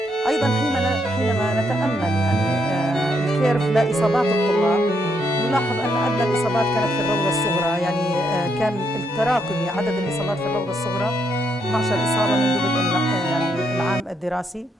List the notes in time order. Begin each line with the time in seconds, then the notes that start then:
0.10 A4 F#5
0.41 A2 B4
0.73 F#2 C#5
1.04 G2 B4 E5
1.21 A4
1.36 A2 G4
1.52 F#4
1.68 B2 E4
1.85 D4
1.99 G2 E4 G5
2.31 A2
2.48 B2
2.63 C#3
2.95 D3 F#4 F#5
3.11 E5
3.27 G4 D5
3.44 E5
3.59 A4 F#5
3.76 G5
3.91 E3 G#4 C#5
4.23 F#3 E5
4.39 B4
4.55 G#3 A4 C#5
4.70 G#4
4.87 F#3 F#4 A4 D5
5.03 E3
5.20 D3 E5
5.36 C#3
5.52 B2 F#5
5.68 A2
5.84 B2 E4 B4 D5
6.17 G#4 E5
6.34 F#5
6.50 F#4 G#5
6.83 C#3 E4 A5
7.15 D3
7.49 E3
7.81 E3 C#5 G#5
8.14 D3 B4
8.46 B2 G#4
8.78 C#3 A4 A5
9.10 D3 B4
9.42 E3 C#5
9.74 F#3 A#4 F#5
10.06 D3 E5
10.22 F#4
10.37 C#3 G#4 C#5
10.53 A#4
10.68 B2 B4 D5
10.99 E5
11.31 F#5
11.63 A2 F#4 F#5 A5
11.96 B2 E4
12.27 C3 C4
12.59 A#2 C#4 C#6
12.75 D#6
12.91 B2 D#4 C#6
13.07 B5
13.24 C#3 E4 A#5
13.40 G#5
13.56 B2 F#4 D#5 F#5
13.73 G4
13.90 F#4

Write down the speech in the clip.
أيضا حينما نتأمل يعني آه، الكيرف لإصابات الطلاب نلاحظ أن أدنى الإصابات كانت في الروضة الصغرى. يعني آه، كان التراكمي عدد الإصابات في الروضة الصغرى 12 إصابة منذ بدء آه، يعني العام الدراسي.